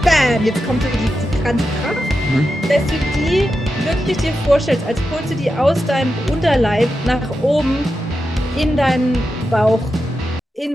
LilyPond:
<<
  \new Staff \with { instrumentName = "Lead electric guitar" } { \time 4/4 \key d \lydian \tempo 4 = 115 \tuplet 3/2 { c''8 a'8 e'8 d'8 d'4~ } d'16 r4 r16 c'''8~ | c'''4. a''16 c'''8 a''16 a''4. | r1 | r1 |
r1 | }
  \new Staff \with { instrumentName = "Tonewheel organ" } { \time 4/4 \key d \lydian <d' fis' a' d''>1~ | <d' fis' a' d''>1 | r1 | r1 |
r1 | }
  \new Staff \with { instrumentName = "Distorted electric guitar" } { \clef bass \time 4/4 \key d \lydian <d a d'>8 <d a>8 <d a>8 <d a d'>8 <d a>8 <d a>8 <d a d'>8 <d a>8 | <d a d'>8 <d a>8 <d a>8 <d a d'>8 <d a>8 <d a>8 <d a d'>8 <d a>8 | <a, e a>8 <a, e>8 <a, e>8 <a, e a>8 <a, e>8 <a, e>8 <a, e>8 <a, e a>8 | <a, e>8 <a, e>8 <a, e a>8 <a, e>8 <a, e>8 <a, e a>8 <a, e>8 <e, b, e>8 |
<e, b, e>8 <e, b,>8 <e, b,>8 <e, b, e>8 <e, b,>8 <e, b,>8 <e, b,>8 <e, b, e>8 | }
  \new Staff \with { instrumentName = "Distorted electric guitar" } { \clef bass \time 4/4 \key d \lydian <d fis a>8 <d fis>8 <d fis>8 <d fis a>8 <d fis>8 <d fis>8 <d fis a>8 <d fis>8 | <d fis a>8 <d fis>8 <d fis>8 <d fis a>8 <d fis>8 <d fis>8 <d fis a>8 <d fis>8 | <a, e a>8 <a, e>8 <a, e>8 <a, e a>8 <a, e>8 <a, e>8 <a, e>8 <a, e a>8 | <a, e>8 <a, e>8 <a, e a>8 <a, e>8 <a, e>8 <a, e a>8 <a, e>8 <e, b, e>8 |
<e, b, e>8 <e, b,>8 <e, b,>8 <e, b, e>8 <e, b,>8 <e, b,>8 <e, b,>8 <e, b, e>8 | }
  \new Staff \with { instrumentName = "Picked electric bass" } { \clef bass \time 4/4 \key d \lydian d,16 d,8 r8 a,,8. fis,4 d,8 r8 | fis,16 d8 r8 d,8. d,8 b,4. | a,4. fis,16 r16 cis8. fis,16 a,16 r16 a,8~ | a,16 a,8. cis4. b,,8 r8 e,8~ |
e,4. cis,16 r16 gis,8. cis,16 e,16 r16 e,8 | }
  \new DrumStaff \with { instrumentName = "Drums" } \drummode { \time 4/4 <hho bd>4 <hho sn>8 bd16 bd16 <hho bd>8 bd8 <hho sn>4 | <hho bd>4 <hho sn>8 bd16 bd16 bd16 bd16 bd16 bd16 bd16 sn16 bd16 sn16 | <cymc bd>16 sn16 bd8 <hho sn>8 bd8 hho4 <hho sn>4 | <hho bd>16 sn16 bd8 <hho sn>8 bd8 hho8 sn8 <hho sn>4 |
<hho bd>16 sn16 bd8 <hho sn>8 bd8 hho8 sn8 <hho sn>4 | }
>>